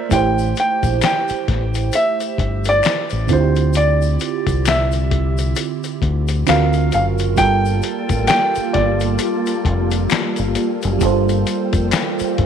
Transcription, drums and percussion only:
0.11 kick loud
0.11 closed hi-hat medium
0.11 shaker medium
0.38 shaker soft
0.56 closed hi-hat medium
0.56 shaker soft
0.83 kick medium
0.83 closed hi-hat soft
0.83 shaker soft
1.02 finger snap medium
1.02 snare loud
1.02 closed hi-hat medium
1.02 shaker medium
1.04 finger snap medium
1.28 closed hi-hat soft
1.28 shaker soft
1.48 kick medium
1.48 snare soft
1.48 closed hi-hat medium
1.74 closed hi-hat soft
1.74 shaker soft
1.92 closed hi-hat medium
1.92 shaker medium
2.20 closed hi-hat soft
2.20 shaker soft
2.38 kick medium
2.38 closed hi-hat medium
2.64 closed hi-hat soft
2.64 shaker soft
2.83 finger snap soft
2.83 snare loud
2.83 closed hi-hat medium
2.83 shaker medium
2.87 finger snap medium
3.10 closed hi-hat soft
3.10 shaker soft
3.28 kick loud
3.28 closed hi-hat medium
3.28 shaker soft
3.56 closed hi-hat soft
3.56 shaker soft
3.73 closed hi-hat medium
3.73 shaker medium
4.02 shaker soft
4.20 closed hi-hat medium
4.20 shaker soft
4.47 kick medium
4.47 closed hi-hat soft
4.47 shaker soft
4.65 finger snap medium
4.65 snare loud
4.65 closed hi-hat medium
4.65 shaker medium
4.69 finger snap medium
4.92 closed hi-hat soft
4.92 shaker soft
5.11 kick medium
5.11 closed hi-hat medium
5.38 closed hi-hat soft
5.38 shaker soft
5.56 closed hi-hat medium
5.56 shaker medium
5.84 closed hi-hat soft
5.84 shaker soft
6.02 kick medium
6.02 closed hi-hat medium
6.28 closed hi-hat soft
6.28 shaker soft
6.47 finger snap medium
6.47 snare loud
6.47 closed hi-hat medium
6.47 shaker medium
6.50 finger snap loud
6.73 closed hi-hat soft
6.73 shaker soft
6.92 closed hi-hat medium
6.92 shaker soft
7.18 closed hi-hat soft
7.18 shaker soft
7.37 kick loud
7.37 closed hi-hat medium
7.37 shaker medium
7.65 shaker soft
7.82 closed hi-hat medium
7.82 shaker soft
8.09 kick medium
8.09 closed hi-hat soft
8.09 shaker soft
8.27 finger snap medium
8.27 snare loud
8.27 closed hi-hat medium
8.27 shaker medium
8.31 finger snap medium
8.55 closed hi-hat soft
8.55 shaker soft
8.74 kick medium
8.74 snare soft
8.74 closed hi-hat medium
9.00 closed hi-hat soft
9.00 shaker soft
9.19 closed hi-hat medium
9.19 shaker medium
9.46 closed hi-hat soft
9.46 shaker soft
9.65 kick medium
9.65 closed hi-hat medium
9.91 closed hi-hat soft
9.91 shaker soft
10.10 finger snap medium
10.10 snare loud
10.10 closed hi-hat medium
10.10 shaker medium
10.13 finger snap loud
10.36 closed hi-hat soft
10.36 shaker soft
10.55 closed hi-hat medium
10.55 shaker soft
10.82 closed hi-hat soft
10.82 shaker soft
11.01 kick loud
11.01 closed hi-hat medium
11.01 shaker medium
11.29 closed hi-hat soft
11.29 shaker soft
11.46 closed hi-hat medium
11.46 shaker soft
11.73 kick medium
11.73 closed hi-hat soft
11.73 shaker soft
11.91 finger snap medium
11.91 snare loud
11.91 closed hi-hat medium
11.91 shaker medium
11.94 finger snap medium
12.19 closed hi-hat soft
12.19 shaker soft
12.38 kick medium
12.38 closed hi-hat medium

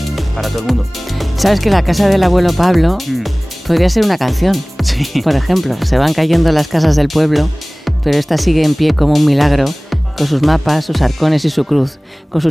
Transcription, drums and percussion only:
0.06 closed hi-hat medium
0.06 shaker soft
0.18 kick loud
0.18 snare loud
0.18 closed hi-hat soft
0.18 shaker soft
0.43 open hi-hat loud
0.43 shaker medium
0.58 closed hi-hat medium
0.58 shaker soft
0.69 kick loud
0.69 closed hi-hat soft
0.69 shaker soft
0.84 shaker soft
0.95 open hi-hat loud
0.95 shaker loud
1.09 closed hi-hat medium
1.09 shaker soft
1.20 kick loud
1.20 snare loud
1.20 closed hi-hat soft
1.20 shaker soft
1.35 shaker soft
1.46 open hi-hat loud
1.46 shaker medium
1.61 closed hi-hat medium
1.61 shaker soft
1.72 kick loud
1.72 closed hi-hat soft
1.72 shaker soft
1.87 shaker soft
1.97 open hi-hat loud
1.97 shaker medium
2.11 closed hi-hat medium
2.11 shaker soft
2.23 kick loud
2.23 snare loud
2.23 closed hi-hat soft
2.23 shaker medium
2.37 shaker soft
2.49 open hi-hat loud
2.49 shaker medium
2.63 closed hi-hat medium
2.63 shaker soft
2.74 kick loud
2.74 shaker medium
2.89 shaker soft
3.00 open hi-hat loud
3.00 shaker medium
3.15 shaker soft
3.25 kick loud
3.25 snare loud
3.25 shaker soft
3.41 shaker soft
3.51 open hi-hat medium
3.51 shaker medium
3.66 shaker soft
3.76 kick loud
3.76 shaker soft
3.91 shaker soft
4.02 open hi-hat medium
4.02 shaker medium
4.18 shaker soft
4.28 kick loud
4.28 snare loud
4.28 shaker soft
4.53 open hi-hat loud
4.53 shaker medium
4.69 shaker soft
4.79 kick loud
4.79 shaker soft
4.94 shaker soft
5.04 open hi-hat medium
5.04 shaker medium
5.20 shaker soft
5.31 kick medium
5.31 snare loud
5.31 shaker soft
5.45 shaker soft
5.56 open hi-hat medium
5.56 shaker medium
5.72 shaker soft
5.81 kick loud
5.81 shaker soft
5.96 shaker soft
6.07 open hi-hat medium
6.07 shaker medium
6.22 shaker soft
6.33 kick medium
6.33 snare loud
6.33 shaker soft
6.59 open hi-hat medium
6.59 shaker medium
6.73 shaker soft
6.84 kick loud
7.10 open hi-hat medium
7.36 kick medium
7.36 snare loud
7.61 open hi-hat medium
7.87 kick loud
8.13 open hi-hat medium
8.38 kick medium
8.38 snare loud
8.64 open hi-hat medium
8.90 kick loud
9.15 open hi-hat medium
9.41 kick medium
9.41 snare loud
9.67 open hi-hat medium
9.92 kick loud
10.18 open hi-hat medium
10.43 kick medium
10.43 snare loud
10.69 open hi-hat medium
10.95 kick loud
10.95 crash medium

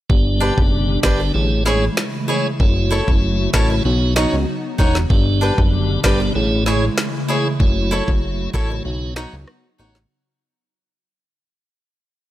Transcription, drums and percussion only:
0.10 kick loud
0.58 kick loud
1.03 finger snap medium
1.03 kick medium
1.03 snare loud
1.66 snare medium
1.97 finger snap medium
1.97 snare loud
2.60 kick loud
3.08 kick loud
3.54 finger snap medium
3.54 kick medium
3.54 snare loud
4.16 finger snap medium
4.16 snare loud
4.79 kick medium
4.95 snare medium
5.10 kick loud
5.58 kick loud
6.04 finger snap medium
6.04 kick medium
6.04 snare loud
6.66 snare medium
6.98 finger snap medium
6.98 snare loud
7.60 kick loud
8.08 kick loud
8.54 kick medium
9.16 finger snap medium
9.16 snare loud
9.48 cross-stick medium
9.95 snare medium

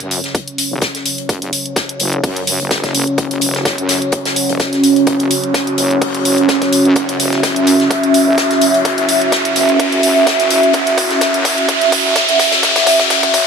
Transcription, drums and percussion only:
0.00 closed hi-hat soft
0.11 closed hi-hat medium
0.11 open hi-hat medium
0.24 snare medium
0.24 closed hi-hat soft
0.35 kick loud
0.35 closed hi-hat medium
0.48 closed hi-hat medium
0.58 closed hi-hat medium
0.58 open hi-hat loud
0.81 kick loud
0.81 snare loud
0.81 closed hi-hat medium
0.95 snare soft
0.95 closed hi-hat medium
1.06 closed hi-hat medium
1.06 open hi-hat medium
1.18 closed hi-hat soft
1.29 kick loud
1.29 closed hi-hat medium
1.42 closed hi-hat medium
1.42 closed hi-hat soft
1.53 closed hi-hat medium
1.53 open hi-hat loud
1.66 closed hi-hat soft
1.76 kick loud
1.76 snare loud
1.76 closed hi-hat medium
1.89 closed hi-hat medium
1.99 closed hi-hat medium
1.99 open hi-hat loud
2.13 closed hi-hat soft
2.23 kick loud
2.23 closed hi-hat medium
2.23 open hi-hat medium
2.36 closed hi-hat medium
2.47 closed hi-hat medium
2.47 open hi-hat loud
2.60 closed hi-hat soft
2.71 kick loud
2.71 snare loud
2.71 closed hi-hat medium
2.84 kick medium
2.84 snare medium
2.84 closed hi-hat medium
2.95 closed hi-hat medium
2.95 open hi-hat medium
3.07 closed hi-hat soft
3.18 kick loud
3.18 closed hi-hat medium
3.31 closed hi-hat soft
3.41 closed hi-hat medium
3.41 open hi-hat loud
3.55 snare soft
3.55 closed hi-hat soft
3.65 kick loud
3.65 snare loud
3.65 closed hi-hat medium
3.78 closed hi-hat medium
3.89 snare loud
3.89 closed hi-hat medium
3.89 open hi-hat loud
4.02 closed hi-hat soft
4.12 kick loud
4.12 closed hi-hat medium
4.25 snare medium
4.25 closed hi-hat soft
4.25 closed hi-hat medium
4.36 open hi-hat loud
4.49 closed hi-hat medium
4.59 kick loud
4.59 snare loud
4.59 closed hi-hat medium
4.73 snare soft
4.73 closed hi-hat soft
4.84 closed hi-hat medium
4.84 open hi-hat loud
4.96 closed hi-hat soft
5.06 kick loud
5.06 closed hi-hat medium
5.19 closed hi-hat soft
5.30 closed hi-hat medium
5.30 open hi-hat loud
5.44 closed hi-hat soft
5.54 kick loud
5.54 snare loud
5.54 closed hi-hat medium
5.67 closed hi-hat soft
5.78 closed hi-hat medium
5.78 open hi-hat loud
5.91 closed hi-hat soft
6.01 kick loud
6.01 closed hi-hat medium
6.01 open hi-hat medium
6.14 closed hi-hat soft
6.25 closed hi-hat medium
6.25 open hi-hat loud
6.37 closed hi-hat soft
6.48 kick loud
6.48 snare loud
6.48 closed hi-hat medium
6.62 kick medium
6.62 snare soft
6.62 closed hi-hat soft
6.73 closed hi-hat medium
6.73 open hi-hat loud
6.85 closed hi-hat soft
6.95 kick loud
6.95 closed hi-hat medium
7.09 closed hi-hat medium
7.09 closed hi-hat soft
7.20 closed hi-hat medium
7.20 open hi-hat loud
7.32 snare soft
7.32 closed hi-hat soft
7.43 kick loud
7.43 snare loud
7.43 closed hi-hat medium
7.56 closed hi-hat soft
7.67 closed hi-hat medium
7.67 open hi-hat medium
7.80 snare soft
7.80 closed hi-hat soft
7.91 kick loud
7.91 closed hi-hat medium
8.03 closed hi-hat soft
8.14 closed hi-hat medium
8.14 open hi-hat loud
8.38 kick loud
8.38 snare loud
8.38 closed hi-hat medium
8.38 closed hi-hat loud
8.51 snare soft
8.51 closed hi-hat soft
8.61 closed hi-hat medium
8.61 open hi-hat medium
8.74 closed hi-hat soft
8.85 kick loud
8.85 closed hi-hat medium
8.98 closed hi-hat medium
8.98 closed hi-hat soft
9.08 closed hi-hat medium
9.08 open hi-hat medium
9.22 closed hi-hat soft
9.32 kick loud
9.32 snare loud
9.32 closed hi-hat medium
9.45 closed hi-hat medium
9.56 closed hi-hat medium
9.56 open hi-hat medium
9.69 closed hi-hat soft
9.79 kick loud
9.79 closed hi-hat medium
9.79 open hi-hat medium
9.92 closed hi-hat medium
10.03 closed hi-hat medium
10.03 open hi-hat loud
10.16 closed hi-hat soft
10.27 kick loud
10.27 snare loud
10.27 closed hi-hat medium
10.39 snare medium
10.39 closed hi-hat medium
10.50 closed hi-hat medium
10.50 open hi-hat medium
10.63 closed hi-hat soft
10.73 kick loud
10.73 closed hi-hat medium
10.87 closed hi-hat medium
10.87 closed hi-hat soft
10.98 kick loud
10.98 closed hi-hat medium
10.98 open hi-hat medium
11.10 snare soft
11.10 closed hi-hat soft
11.21 kick loud
11.21 snare loud
11.21 closed hi-hat medium
11.34 closed hi-hat medium
11.45 kick loud
11.45 closed hi-hat medium
11.45 open hi-hat medium
11.58 closed hi-hat soft
11.69 kick loud
11.69 closed hi-hat medium
11.81 snare soft
11.81 closed hi-hat medium
11.92 kick loud
11.92 closed hi-hat medium
11.92 open hi-hat loud
12.15 kick loud
12.15 snare loud
12.15 closed hi-hat medium
12.29 snare soft
12.29 closed hi-hat medium
12.39 kick loud
12.39 snare loud
12.39 closed hi-hat medium
12.39 open hi-hat medium
12.52 snare loud
12.52 closed hi-hat medium
12.52 closed hi-hat soft
12.63 kick loud
12.63 snare loud
12.63 closed hi-hat medium
12.76 kick loud
12.76 snare loud
12.76 closed hi-hat medium
12.87 kick loud
12.87 snare loud
12.87 closed hi-hat medium
12.87 open hi-hat loud
12.99 kick medium
12.99 snare loud
12.99 closed hi-hat medium
12.99 closed hi-hat soft
13.10 kick loud
13.10 snare loud
13.10 closed hi-hat medium
13.23 kick medium
13.23 closed hi-hat medium
13.33 kick loud
13.33 closed hi-hat medium
13.33 open hi-hat medium

